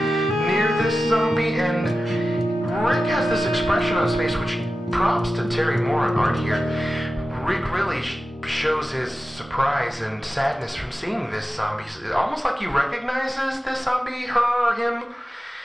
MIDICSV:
0, 0, Header, 1, 3, 480
1, 0, Start_track
1, 0, Key_signature, -3, "major"
1, 0, Tempo, 1048951
1, 844, Time_signature, 4, 2, 24, 8
1, 1332, Tempo, 1115242
1, 2292, Tempo, 1190476
1, 5180, End_track
2, 0, Start_track
2, 0, Title_t, "Alto saxophone"
2, 0, Program_c, 0, 65
2, 0, Note_on_c, 0, 67, 83
2, 141, Note_on_c, 0, 68, 76
2, 148, Note_off_c, 0, 67, 0
2, 374, Note_on_c, 0, 70, 83
2, 381, Note_off_c, 0, 68, 0
2, 718, Note_off_c, 0, 70, 0
2, 852, Note_on_c, 0, 63, 76
2, 2281, Note_off_c, 0, 63, 0
2, 5180, End_track
3, 0, Start_track
3, 0, Title_t, "Felt piano"
3, 0, Program_c, 1, 0
3, 0, Control_c, 1, 64, 127
3, 0, Note_on_c, 1, 51, 59
3, 0, Note_on_c, 1, 58, 45
3, 13, Note_off_c, 1, 58, 0
3, 13, Note_on_c, 1, 58, 42
3, 125, Note_off_c, 1, 51, 0
3, 131, Note_on_c, 1, 51, 44
3, 239, Note_off_c, 1, 58, 0
3, 245, Note_on_c, 1, 58, 48
3, 359, Note_off_c, 1, 51, 0
3, 366, Note_on_c, 1, 51, 44
3, 472, Note_off_c, 1, 58, 0
3, 479, Note_on_c, 1, 58, 45
3, 594, Note_off_c, 1, 51, 0
3, 601, Note_on_c, 1, 51, 43
3, 712, Note_off_c, 1, 58, 0
3, 719, Note_on_c, 1, 58, 39
3, 836, Note_off_c, 1, 51, 0
3, 838, Note_off_c, 1, 58, 0
3, 839, Note_on_c, 1, 46, 51
3, 850, Control_c, 1, 64, 0
3, 932, Control_c, 1, 64, 127
3, 962, Note_on_c, 1, 53, 41
3, 1078, Note_off_c, 1, 46, 0
3, 1085, Note_on_c, 1, 46, 41
3, 1201, Note_off_c, 1, 53, 0
3, 1208, Note_on_c, 1, 53, 42
3, 1324, Note_off_c, 1, 46, 0
3, 1331, Note_on_c, 1, 46, 43
3, 1442, Note_off_c, 1, 53, 0
3, 1449, Note_on_c, 1, 53, 42
3, 1560, Note_off_c, 1, 46, 0
3, 1567, Note_on_c, 1, 46, 42
3, 1685, Note_off_c, 1, 53, 0
3, 1692, Note_on_c, 1, 53, 42
3, 1802, Note_off_c, 1, 46, 0
3, 1809, Note_on_c, 1, 46, 53
3, 1924, Note_off_c, 1, 53, 0
3, 1931, Note_on_c, 1, 53, 37
3, 2048, Note_off_c, 1, 46, 0
3, 2055, Note_on_c, 1, 46, 37
3, 2171, Note_off_c, 1, 53, 0
3, 2178, Note_on_c, 1, 53, 38
3, 2293, Note_off_c, 1, 46, 0
3, 2299, Note_on_c, 1, 46, 37
3, 2409, Note_off_c, 1, 53, 0
3, 2415, Note_on_c, 1, 53, 38
3, 2528, Note_off_c, 1, 46, 0
3, 2534, Note_on_c, 1, 46, 36
3, 2648, Note_off_c, 1, 53, 0
3, 2654, Note_on_c, 1, 53, 34
3, 2700, Note_on_c, 1, 39, 40
3, 2722, Note_off_c, 1, 46, 0
3, 2728, Note_on_c, 1, 46, 36
3, 2757, Note_on_c, 1, 58, 38
3, 2767, Note_off_c, 1, 53, 0
3, 2772, Control_c, 1, 64, 0
3, 2786, Note_on_c, 1, 63, 36
3, 2815, Note_on_c, 1, 67, 35
3, 2843, Control_c, 1, 64, 127
3, 2843, Note_on_c, 1, 75, 45
3, 4330, Note_off_c, 1, 39, 0
3, 4359, Note_off_c, 1, 46, 0
3, 4387, Note_off_c, 1, 58, 0
3, 4417, Note_off_c, 1, 63, 0
3, 4446, Note_off_c, 1, 67, 0
3, 4474, Note_off_c, 1, 75, 0
3, 5180, End_track
0, 0, End_of_file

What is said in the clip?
near this zombie, and Rick has this expression on his face, which props to Terry Moore on art here. Rick really sh- shows his surprise and sadness from seeing this zombie. Almost like he recognizes this zombie, her or him,